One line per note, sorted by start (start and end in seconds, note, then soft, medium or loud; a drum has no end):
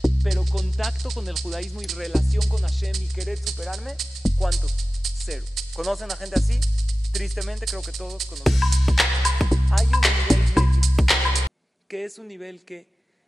0.04 2.13 C2 medium
0.04 shaker soft
0.20 shaker soft
0.31 shaker medium
0.47 shaker soft
0.57 shaker soft
0.73 shaker soft
0.84 shaker medium
0.99 shaker soft
1.10 shaker soft
1.25 shaker soft
1.36 shaker medium
1.52 shaker soft
1.62 shaker soft
1.78 shaker soft
1.89 shaker medium
2.04 shaker soft
2.15 4.23 C2 medium
2.15 shaker soft
2.31 shaker soft
2.41 shaker medium
2.57 shaker soft
2.68 shaker soft
2.84 shaker soft
2.94 shaker medium
3.10 shaker soft
3.20 shaker soft
3.36 shaker soft
3.47 shaker medium
3.62 shaker soft
3.73 shaker soft
3.89 shaker soft
3.99 shaker medium
4.15 shaker soft
4.25 6.34 F1 medium
4.25 shaker soft
4.41 shaker soft
4.52 shaker medium
4.68 shaker soft
4.78 shaker soft
4.94 shaker soft
5.05 shaker medium
5.20 shaker soft
5.31 shaker soft
5.46 shaker soft
5.57 shaker medium
5.73 shaker soft
5.84 shaker soft
5.99 shaker soft
6.10 shaker medium
6.25 shaker soft
6.36 8.44 G#1 medium
6.36 shaker soft
6.52 shaker soft
6.62 shaker medium
6.78 shaker soft
6.89 shaker soft
7.04 shaker soft
7.15 shaker medium
7.31 shaker soft
7.41 shaker soft
7.57 shaker soft
7.67 shaker medium
7.83 shaker soft
7.94 shaker soft
8.10 shaker soft
8.20 shaker medium
8.36 shaker soft
8.46 9.45 C2 medium
8.46 kick loud
8.46 crash loud
8.46 shaker soft
8.62 low woodblock medium
8.62 shaker soft
8.72 closed hi-hat medium
8.72 shaker medium
8.88 kick medium
8.88 shaker soft
8.99 clap loud
8.99 shaker soft
9.15 shaker soft
9.25 closed hi-hat medium
9.25 low woodblock medium
9.25 shaker medium
9.41 kick loud
9.41 shaker soft
9.51 10.24 C2 medium
9.51 shaker soft
9.67 shaker soft
9.78 closed hi-hat loud
9.78 shaker medium
9.93 low woodblock medium
9.93 shaker soft
10.04 clap loud
10.04 shaker soft
10.20 shaker soft
10.30 10.49 A#1 loud
10.30 closed hi-hat medium
10.30 shaker medium
10.46 shaker soft
10.57 11.47 C2 medium
10.57 low woodblock medium
10.57 shaker soft
10.73 shaker soft
10.83 closed hi-hat loud
10.83 shaker medium
10.99 kick loud
10.99 shaker soft
11.09 clap loud
11.09 shaker soft
11.25 low woodblock medium
11.25 shaker soft
11.36 closed hi-hat medium
11.36 shaker medium